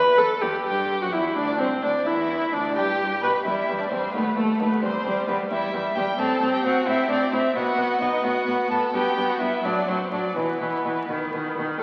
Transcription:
Already playing: viola B4
0.18 cello E2, viola A4
0.41 cello E2, viola G4
0.66 cello G2, viola G4, violin G4 G5
1.01 cello F#2, viola F#4, violin F#4 F#5
1.12 cello E2, viola E4, violin E4 E5
1.36 cello D2, viola D4, violin D4 D5
1.59 cello C2, viola C4, violin C4 C5
1.82 cello D2, violin D4 D5, viola D4
2.05 cello E2, violin E4 E5, viola E4
2.53 cello D2, viola D4, violin D4 D5
2.76 cello G2, viola G4, violin G4 G5
3.22 cello B2, viola B4, violin B4 B5
3.45 cello E2, viola G3, violin E4 E5
3.68 cello E2, viola G3
3.79 violin D4 D5
3.89 cello E2, viola G3, violin C4 C5
4.13 cello D#2, viola A3, violin B3 B4
4.36 cello D#2, violin A3 A4, viola A3
4.60 cello D#2, viola A3, violin B3 B4
4.82 cello E2, viola G3, violin C4 C5
5.05 cello E2, viola G3
5.27 cello E2, viola G3, violin B3 B4
5.49 cello E2, viola G3, violin E4 E5
5.74 cello E2, viola G3
5.95 cello E2, viola G3, violin G4 G5
6.18 cello A2, viola C4, violin A4 A5
6.42 cello A2, viola C4
6.52 violin G4 G5
6.64 cello A2, viola C4, violin F#4 F#5
6.87 cello A2, viola C4, violin E4 E5
7.09 cello A2, viola C4, violin D4 D5
7.32 cello A2, viola C4, violin E4 E5
7.55 cello B2, viola B3, violin F#4 F#5
7.77 cello B2, viola B3
8.01 cello B2, viola B3, violin D#4 D#5
8.23 cello A2, viola B3, violin F#4 F#5
8.46 cello A2, viola B3
8.70 cello A2, viola B3, violin A4 A5
8.93 cello G2, viola B3, violin G4 G5
9.16 cello G2, viola B3
9.30 violin F#4 F#5
9.40 cello G2, viola B3, violin E4 E5
9.64 cello A2, viola F#3, violin D4 D5
9.87 cello A2, viola F#3, violin C4 C5
10.12 cello A2, viola F#3, violin D4 D5
10.36 cello B2, viola E3, violin B3 B4
10.60 cello B2, viola E3
10.85 cello B2, viola E3
11.09 cello B2, viola D#3
11.33 cello B2, viola D#3
11.57 cello B2, viola D#3

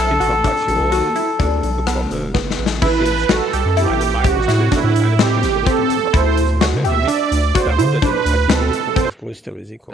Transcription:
Already playing: analog synth bass B1, synth arpeggio sound E4, trumpet A4
0.20 analog synth bass A1, synth arpeggio sound F#4, closed hi-hat
0.44 synth arpeggio sound D4, kick, closed hi-hat
0.68 analog synth bass A1, closed hi-hat
0.80 analog synth bass B1
0.92 synth arpeggio sound F#4, closed hi-hat
1.16 synth arpeggio sound E4, closed hi-hat
1.39 analog synth bass D2, synth arpeggio sound D4, kick, closed hi-hat
1.63 analog synth bass B1, closed hi-hat
1.87 synth arpeggio sound B3, cross-stick, closed hi-hat
2.11 analog synth bass E1, closed hi-hat
2.34 analog synth bass F#1, synth arpeggio sound B3, kick, snare
2.51 snare
2.59 analog synth bass A1
2.66 snare
2.82 analog synth bass A1, synth arpeggio sound E4, analog synth pad B4, kick, crash
3.06 closed hi-hat
3.29 analog synth bass A1, synth arpeggio sound F#4, analog synth pad A4, snare, closed hi-hat
3.53 analog synth bass C2, synth arpeggio sound G4, closed hi-hat
3.65 analog synth bass F#2
3.77 synth arpeggio sound E4, analog synth pad G4, closed hi-hat
3.89 analog synth bass A1
4.01 closed hi-hat
4.13 analog synth bass C2
4.24 analog synth pad F#4, synth arpeggio sound G4, kick, closed hi-hat
4.36 analog synth bass A1
4.48 analog synth bass A2, synth arpeggio sound E4, snare, closed hi-hat
4.72 synth arpeggio sound D4, analog synth pad E4, kick, snare, closed hi-hat
4.84 analog synth bass A2
4.96 closed hi-hat
5.19 synth arpeggio sound C4, analog synth pad G4, snare, closed hi-hat
5.43 analog synth bass G1, snare, closed hi-hat
5.66 synth arpeggio sound C4, analog synth pad A4, kick, closed hi-hat
5.90 closed hi-hat
6.13 analog synth bass D2, synth arpeggio sound E4, analog synth pad C5, kick, closed hi-hat
6.37 closed hi-hat
6.61 synth arpeggio sound F#4, snare, closed hi-hat
6.73 analog synth bass D3
6.84 analog synth bass D2, synth arpeggio sound G4, analog synth pad E5, closed hi-hat
7.07 synth arpeggio sound D4, analog synth pad D5, closed hi-hat
7.32 analog synth bass D2, closed hi-hat
7.55 synth arpeggio sound F#4, analog synth pad C5, kick, closed hi-hat
7.67 analog synth bass D2
7.78 analog synth bass D3, synth arpeggio sound E4, closed hi-hat
8.02 synth arpeggio sound D4, analog synth pad B4, kick, closed hi-hat
8.25 analog synth bass D2, closed hi-hat
8.49 analog synth bass D2, synth arpeggio sound C4, analog synth pad A4, snare, closed hi-hat
8.73 closed hi-hat
8.96 synth arpeggio sound C4, analog synth pad C5, kick, closed hi-hat

